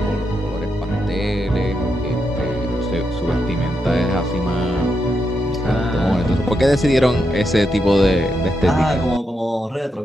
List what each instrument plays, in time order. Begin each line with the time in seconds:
Already playing: sub bass G#1, trombone section B2 D#4, analog synth pad G#3 B3 D#4 B4, violin section D#5 B5
0.00 double bass section G#1, tuba G#1, analog synth bass G#2, cello section G#2, viola section B3, french horn section A4, taiko
0.30 double bass section G#1, tuba G#1, cello section G#2, analog synth bass G#2, viola section D#3, french horn section G#4
0.61 analog synth bass G#2
0.89 double bass section G#1, tuba G#1, cello section G#2, analog synth bass G#2, viola section B3, french horn section G#4, taiko
1.19 double bass section G#1, tuba G#1, analog synth bass G#2, cello section G#2, viola section D#3, french horn section A4
1.36 french horn section B4
1.48 double bass section B1, tuba B1, sub bass B1, trombone section B2 D4, cello section B2, analog synth bass B2, analog synth pad F#3 B3 D4 B4, viola section B3, french horn section F#4, violin section D5 B5, taiko
1.77 double bass section B1, tuba B1, cello section B2, viola section D3, analog synth bass B3, felt piano D5, taiko low
2.07 double bass section B1, tuba B1, cello section B2, analog synth bass B2, viola section F#3, french horn section C#5
2.37 double bass section B1, tuba B1, cello section B2, analog synth bass B2, viola section B3, taiko
2.68 double bass section B1, tuba B1, cello section B2, analog synth bass B2, viola section D3, french horn section B4
2.99 analog synth bass B2
3.27 double bass section B1, tuba B1, cello section B2, analog synth bass B2, viola section B3, french horn section A4, taiko
3.57 double bass section B1, tuba B1, cello section B2, analog synth bass B2, viola section D3
3.85 double bass section B1, tuba B1, cello section B2, analog synth bass B2, viola section B3, french horn section B4, felt piano C#6, taiko
4.14 tuba B1, double bass section B1, cello section B2, viola section D3, analog synth bass B3, taiko low
4.45 double bass section B1, tuba B1, cello section B2, analog synth bass B2, viola section F#3, french horn section F#4
4.74 double bass section B1, tuba B1, cello section B2, analog synth bass B2, viola section B3, taiko
5.04 double bass section B1, tuba B1, cello section B2, analog synth bass B2, viola section D3
5.36 analog synth bass B2
5.64 double bass section B1, tuba B1, cello section B2, analog synth bass B2, viola section B3, taiko
5.94 double bass section B1, tuba B1, cello section B2, analog synth bass B2, viola section D3
6.23 sub bass E1, double bass section E1, tuba E1, cello section E2, analog synth bass E2, trombone section B2 E4, analog synth pad E3 B3 E4 B4, viola section B3, french horn section G#4, violin section E5 G#5, taiko
6.53 double bass section E1, tuba E1, cello section E2, viola section E3, analog synth bass E3, taiko low
6.83 tuba E1, double bass section E1, cello section E2, analog synth bass E2, viola section G#3, felt piano C#5
7.13 double bass section E1, tuba E1, cello section E2, analog synth bass E2, viola section B3, taiko
7.42 tuba E1, double bass section E1, cello section E2, analog synth bass E2, viola section E3, french horn section B4
7.74 analog synth bass E2
8.03 double bass section E1, tuba E1, cello section E2, analog synth bass E2, viola section B3, taiko
8.32 tuba E1, double bass section E1, cello section E2, analog synth bass E2, viola section E3
8.61 tuba E1, double bass section E1, cello section E2, analog synth bass E2, viola section B3, french horn section E5, taiko
8.92 tuba E1, double bass section E1, cello section E2, viola section E3, analog synth bass E3